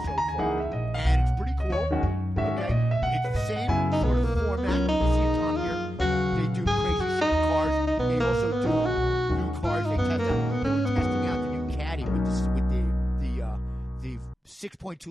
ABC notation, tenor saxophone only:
X:1
M:3/4
L:1/8
Q:"Swing" 1/4=182
K:B
V:1 name="Tenor saxophone"
z6 | z6 | z6 | z4 z D |
[K:Blyd] B, A, A, B, C D- | D3 E2 z | F3 z G2 | F D4 D |
B, A,2 B, D F- | F2 z2 E D | B, A,2 B, C B,- | B,4 z2 |
z6 | z6 |]